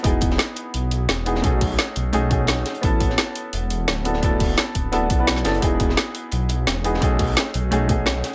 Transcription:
<<
  \new Staff \with { instrumentName = "Grand piano" } { \time 4/4 \key e \major \tempo 4 = 172 <b dis' e' fis' gis'>2.~ <b dis' e' fis' gis'>8 <b dis' e' fis' gis'>8 | <a cis' dis' fis' gis'>2 <a cis' dis' fis' gis'>8 <a cis' dis' fis' gis'>4. | <b cis' e' fis' a'>2.~ <b cis' e' fis' a'>8 <b d' e' fis' a'>8 | <b d' e' fis' a'>2 <b d' e' fis' a'>8 r16 <b d' e' fis' b'>8. <b d' e' fis' a'>8 |
<b dis' e' fis' gis'>2.~ <b dis' e' fis' gis'>8 <b dis' e' fis' gis'>8 | <a cis' dis' fis' gis'>2 <a cis' dis' fis' gis'>8 <a cis' dis' fis' gis'>4. | }
  \new Staff \with { instrumentName = "Detuned saw bass" } { \clef bass \time 4/4 \key e \major e,,4 r4 b,,4 e,,4 | b,,4 r8 b,,8 b,,4. r8 | a,,4 r4 e,,4 d,,4~ | d,,4 r8 d,,8 d,,8 b,,4 fis,,8 |
e,,4 r4 b,,4 e,,4 | b,,4 r8 b,,8 b,,4. r8 | }
  \new DrumStaff \with { instrumentName = "Drums" } \drummode { \time 4/4 <hh bd>8 <hh bd>16 sn16 <hh sn>8 hh8 hh8 hh8 <hh sn>8 hh16 sn16 | <hh bd>8 <hh hho bd>8 <hh sn>8 hh8 hh8 <hh bd>8 <hh sn>8 <hh sn>16 hh16 | <hh bd>8 <hh bd>16 sn16 <hh sn>8 hh8 hh8 hh8 <hh sn>8 hh16 sn16 | <hh bd>8 <hh hho bd>8 <hh sn>8 <hh bd>8 hh8 <hh bd>8 <hh sn>16 sn16 <hh sn>16 hh16 |
<hh bd>8 <hh bd>16 sn16 <hh sn>8 hh8 hh8 hh8 <hh sn>8 hh16 sn16 | <hh bd>8 <hh hho bd>8 <hh sn>8 hh8 hh8 <hh bd>8 <hh sn>8 <hh sn>8 | }
>>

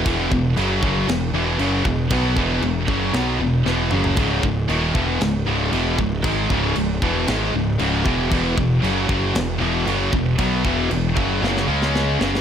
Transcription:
<<
  \new Staff \with { instrumentName = "Distorted electric guitar" } { \clef bass \time 4/4 \key e \major \tempo 4 = 116 <e, b, e>8 <e, b,>8 <fis, cis fis>8 <fis, cis fis>8 <e, b,>8 <e, b, e>8 <fis, cis fis>8 <e, b,>8 | <b, fis b>8 <e, b, e>8 <e, b,>8 <fis, cis fis>8 <b, fis b>8 <e, b,>8 <e, b, e>8 <fis, cis fis>8 | <cis, gis, cis>8 <cis, gis,>8 <dis, ais, dis>8 <e, b, e>8 <cis, gis,>8 <cis, gis, cis>8 <e, b, e>8 <cis, gis,>8 | <gis, dis gis>8 <cis, gis, cis>8 <cis, gis,>8 <e, b, e>8 <gis, dis gis>8 <cis, gis,>8 <cis, gis, cis>8 <e, b, e>8 |
<e, b, e>8 <e, b,>8 <fis, cis fis>8 <fis, cis fis>8 <e, b,>8 <e, b, e>8 <fis, cis fis>8 <e, b,>8 | <b, fis b>8 <e, b, e>8 <e, b,>8 <fis, cis fis>8 <fis, cis fis>8 <cis gis cis'>4 <fis, cis fis>8 | }
  \new Staff \with { instrumentName = "Distorted electric guitar" } { \clef bass \time 4/4 \key e \major <e, b, e>8 <e, b,>8 <fis, cis fis>8 <fis, cis fis>8 <e, b,>8 <e, b, e>8 <fis, cis fis>8 <e, b,>8 | <b, fis b>8 <e, b, e>8 <e, b,>8 <fis, cis fis>8 <b, fis b>8 <e, b,>8 <e, b, e>8 <fis, cis fis>8 | <cis, gis, cis>8 <cis, gis,>8 <dis, ais, dis>8 <e, b, e>8 <cis, gis,>8 <cis, gis, cis>8 <e, b, e>8 <cis, gis,>8 | <gis, dis gis>8 <cis, gis, cis>8 <cis, gis,>8 <e, b, e>8 <gis, dis gis>8 <cis, gis,>8 <cis, gis, cis>8 <e, b, e>8 |
<e, b, e>8 <e, b,>8 <fis, cis fis>8 <fis, cis fis>8 <e, b,>8 <e, b, e>8 <fis, cis fis>8 <e, b,>8 | <b, fis b>8 <e, b, e>8 <e, b,>8 <fis, cis fis>8 <fis, cis fis>8 <cis gis cis'>4 <fis, cis fis>8 | }
  \new Staff \with { instrumentName = "Distorted electric guitar" } { \clef bass \time 4/4 \key e \major <e, b, e>8 <e, b,>8 <fis, cis fis>8 <fis, cis fis>8 <e, b,>8 <e, b, e>8 <fis, cis fis>8 <e, b,>8 | <b, fis b>8 <e, b, e>8 <e, b,>8 <fis, cis fis>8 <b, fis b>8 <e, b,>8 <e, b, e>8 <fis, cis fis>8 | <cis, gis, cis>8 <cis, gis,>8 <dis, ais, dis>8 <e, b, e>8 <cis, gis,>8 <cis, gis, cis>8 <e, b, e>8 <cis, gis,>8 | <gis, dis gis>8 <cis, gis, cis>8 <cis, gis,>8 <e, b, e>8 <gis, dis gis>8 <cis, gis,>8 <cis, gis, cis>8 <e, b, e>8 |
<e, b, e>8 <e, b,>8 <fis, cis fis>8 <fis, cis fis>8 <e, b,>8 <e, b, e>8 <fis, cis fis>8 <e, b,>8 | <b, fis b>8 <e, b, e>8 <e, b,>8 <fis, cis fis>8 <fis, cis fis>8 <cis gis cis'>4 <fis, cis fis>8 | }
  \new Staff \with { instrumentName = "Picked electric bass" } { \clef bass \time 4/4 \key e \major e,,8 e,,8 fis,,8 fis,,8 e,,8 e,,8 fis,,8 e,,8 | b,,8 e,,8 e,,8 fis,,8 b,,8 e,,8 e,,8 fis,,8 | cis,,8 cis,,8 dis,,8 e,,8 cis,,8 cis,,8 e,,8 cis,,8 | gis,,8 cis,,8 cis,,8 e,,8 gis,,8 cis,,8 cis,,8 e,,8 |
e,,8 e,,8 fis,,8 fis,,8 e,,8 e,,8 fis,,8 e,,8 | b,,8 e,,8 e,,8 fis,,8 fis,,8 cis,4 fis,,8 | }
  \new DrumStaff \with { instrumentName = "Drums" } \drummode { \time 4/4 <cymc bd>8 bd8 cymc8 bd8 <cymc sn>4 cymc8 bd8 | <cymc bd>8 bd8 cymc8 bd8 <cymc sn>4 sn8 toml16 tomfh16 | <cymc bd>8 bd8 cymc8 bd8 <cymc sn>4 cymc8 bd8 | <cymc bd>8 bd8 cymc8 bd8 <cymc sn>4 cymc8 bd8 |
<cymc bd>8 bd8 cymc8 bd8 <cymc sn>4 cymc8 bd8 | <cymc bd>8 bd8 cymc8 bd8 sn16 sn8 sn16 sn8 sn16 sn16 | }
>>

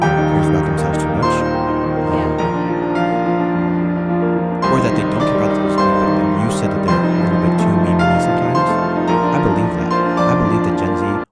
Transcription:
<<
  \new Staff \with { instrumentName = "Grand piano" } { \time 4/4 \key ees \major \tempo 4 = 107 <g' g''>2 <c'' c'''>2 | <bes' bes''>4 <f' f''>2~ <f' f''>8 r8 | <c'' c'''>4 <d'' d'''>4 <c'' c'''>2 | <c'' c'''>2 <f' f''>4 <c'' c'''>4 |
<bes' bes''>4. <c'' c'''>8 <d'' d'''>2 | }
  \new Staff \with { instrumentName = "Grand piano" } { \time 4/4 \key ees \major <ees,, ees,>16 ees'16 ees16 ees'16 ees16 bes16 ees'16 bes16 bes,16 ees'16 ees16 ees'16 ees16 bes16 ees'16 bes16 | bes,,16 d'16 f16 d'16 f16 bes16 f16 d'16 f,16 d'16 f16 d'16 f16 bes16 f16 d'16 | c,16 ees'16 ees16 ees'16 ees16 g16 ees'16 g16 g,16 ees'16 ees16 ees'16 ees16 g16 ees'16 g16 | <f,, f,>16 ees'16 f16 ees'16 f16 a16 f16 ees'16 c16 ees'16 f16 ees'16 f16 a16 f16 ees'16 |
bes,,16 d'16 f16 d'16 f16 bes16 f'16 d'16 f,16 d'16 f16 d'16 f16 bes16 f'16 d'16 | }
>>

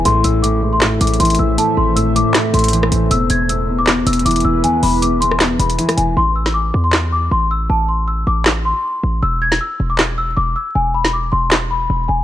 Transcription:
<<
  \new Staff \with { instrumentName = "Celesta" } { \time 4/4 \key a \minor \tempo 4 = 157 c'''8 e'''8 d'''8. c'''16 r8 d'''8 c'''8 e'''8 | a''8 c'''8 e'''8 d'''8 r8 c'''4. | e'''8 gis'''8 e'''8. d'''16 r8 e'''8 d'''8 e'''8 | gis''8 b''8 d'''8 c'''8 r8 b''4 gis''8 |
c'''8 e'''8 d'''8. c'''16 r8 d'''8 c'''8 e'''8 | a''8 c'''8 e'''8 d'''8 r8 c'''4. | e'''8 gis'''8 e'''8. d'''16 r8 e'''8 d'''8 e'''8 | gis''8 b''8 d'''8 c'''8 r8 b''4 gis''8 | }
  \new Staff \with { instrumentName = "Ambient pad" } { \time 4/4 \key a \minor <a a' c'' e''>1~ | <a a' c'' e''>1 | <e e' gis' b'>1~ | <e e' gis' b'>1 |
r1 | r1 | r1 | r1 | }
  \new Staff \with { instrumentName = "Grand piano" } { \clef bass \time 4/4 \key a \minor a,4 a,8 a,8 a,8 a,8 e4 | a4 a,8 a,8 a,8 a,8 e4 | e,4 e,8 e,8 e,8 e,8 e4 | e,4 e,8 e,8 e,8 e,8 e4 |
r1 | r1 | r1 | r1 | }
  \new Staff \with { instrumentName = "808-style bass" } { \clef bass \time 4/4 \key a \minor a,,8 a,,2 a,,8 a,,8 a,,8 | r8 gis,,4~ gis,,16 r8. a,,4 a,,8 | e,,8 e,,2 e,,8 e,,8 e,,8 | r8 e,,2 e,,8 r8 e,,8 |
a,,4. e,4. a,,4 | a,,4. a,,4~ a,,16 r8. a,,8 | e,,4 r8 e,,4. e,,8 r8 | e,,4. e,,4. e,,8 e,,8 | }
  \new DrumStaff \with { instrumentName = "Drums" } \drummode { \time 4/4 hh8 hh8 hh4 \tuplet 3/2 { <hc hh sn>16 r16 r16 hh16 hh16 hh16 } hh32 hh32 hh32 hh8 r32 | hh4 hh8 hh8 <hc hh sn>8 hh32 hh32 hh32 hh32 hh16 ss16 hh8 | hh8 hh8 hh4 \tuplet 3/2 { <hc hh sn>16 r16 r16 hh16 hh16 hh16 } hh32 hh32 hh32 hh8 r32 | hh8 hho8 hh8 hh16 ss16 <hc hh sn>8 hh16 hh16 hh16 <hh ss>16 hh8 |
r8. sn16 r4 <hc sn>4 r4 | r4 r4 <hc sn>4 r4 | r8. sn16 r4 <hc sn>4 r4 | r8. sn16 r4 <hc sn>4 r4 | }
>>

